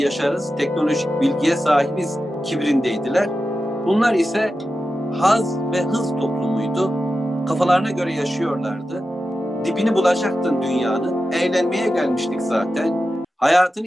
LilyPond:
<<
  \new Staff \with { instrumentName = "French horn" } { \time 4/4 \key d \dorian \tempo 4 = 54 b'4. a'8 g'4. e'8 | f'2~ f'8 r4. | \key f \lydian a'4. g'8 f'4. e'8 | }
  \new Staff \with { instrumentName = "French horn" } { \time 4/4 \key d \dorian a2 a2 | c'1 | \key f \lydian c'8 d'8 c'4 a4 c'4 | }
  \new Staff \with { instrumentName = "French horn" } { \time 4/4 \key d \dorian f2 e2 | a1 | \key f \lydian a2 c'8 b8 a4 | }
  \new Staff \with { instrumentName = "French horn" } { \clef bass \time 4/4 \key d \dorian d2 cis2 | d1 | \key f \lydian f2. e4 | }
>>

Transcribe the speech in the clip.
yaşarız, teknolojik bilgiye sahibiz kibrindeydiler. Bunlar ise haz ve hız toplumuydu. Kafalarına göre yaşıyorlardı. Dibini bulacaktın dünyanın. Eğlenmeye gelmiştik zaten. Hayatını